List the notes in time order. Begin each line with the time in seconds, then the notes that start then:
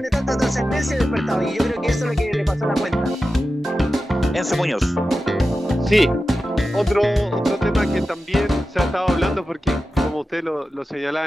0.12 C2, kick, snare, closed hi-hat
0.28 G3 A3 C4 E4 G4
0.42 C2, snare, closed hi-hat
0.58 G3 A3 C4 G4
0.71 D2 C4, open hi-hat
0.87 C4 E4
1.00 D2 C4, kick, closed hi-hat
1.16 D2
1.30 F3 A3 C4 E4, closed hi-hat
1.45 D4, snare
1.59 D2 C4 E4, snare, closed hi-hat
1.75 F3 A3 C4 D4, muted slap bass stroke
1.88 D3 D4, kick, open hi-hat
2.05 C4 D4
2.17 F4, kick, closed hi-hat
2.33 D3
2.47 kick, closed hi-hat
2.63 F3 A3 C4 D4 A4
2.76 muted slap bass stroke, snare, closed hi-hat
2.92 C2 F3 A3 C4 F4
3.06 C4, open hi-hat
3.21 A1 C4 E4
3.35 D3 C4, kick, closed hi-hat
3.64 F3 A3 C4 G4, closed hi-hat
3.79 D2 D4, kick, snare
3.93 C4 F4, snare, closed hi-hat
4.09 C2 F3 A3 C4 F4
4.23 D2 D4, kick, closed hi-hat
4.38 C4 E4, muted slap bass stroke
4.52 D3 F4, closed hi-hat
4.81 F2, kick, closed hi-hat
4.96 F3 A3 C4 D4 A4
5.11 muted slap bass stroke, snare, closed hi-hat
5.26 G2 F3 A3 C4 F4
5.40 A#1 F3 A3 C4 D4, kick, open hi-hat
5.69 A#1 C4, closed hi-hat
5.85 A#1, snare
5.98 F3 A3 C4 F4, closed hi-hat
6.14 D4
6.28 A#1 C4 F4, snare, closed hi-hat
6.44 F3 A3 C4 E4
6.58 A#2 D4, kick, open hi-hat
6.73 C4 E4, snare
6.87 F4, kick, closed hi-hat
7.03 A#2
7.16 kick, closed hi-hat
7.32 F3 A3 C4 D4 A4
7.45 muted slap bass stroke, snare, closed hi-hat
7.61 A1 F3 A3 C4 F4
7.75 D2 F3 G3 C4 E4, kick, open hi-hat
8.34 D2 A3 C4 D4 F4, kick, snare
8.49 D2 A3 C4 D4 F4, kick, snare
8.79 D2 A3 C4 D4 F4, kick, snare
9.08 D2 A3 C4 D4 F4, kick, snare
9.22 D2 A3 C4 D4 F4, kick, snare
9.67 D2 A3 C4 D4 F4, kick, snare
9.97 D2 A3 C4 D4 F4, kick, snare